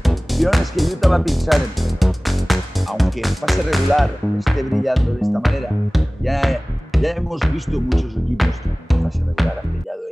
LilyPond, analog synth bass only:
\new Staff \with { instrumentName = "Analog synth bass" } { \clef bass \time 4/4 \key e \lydian \tempo 4 = 122 e,8 e,,8 e,8 e,,8 e,8 e,,8 e,8 e,,8 | fis,8 fis,,8 fis,8 fis,,8 fis,8 fis,,8 fis,8 fis,,8 | gis,,8 gis,8 gis,,8 gis,8 gis,,8 gis,8 gis,,8 gis,8 | dis,8 dis,,8 dis,8 dis,,8 dis,8 dis,,8 dis,8 dis,,8 |
e,8 e,,8 e,8 e,,8 e,8 e,,8 e,8 e,,8 | }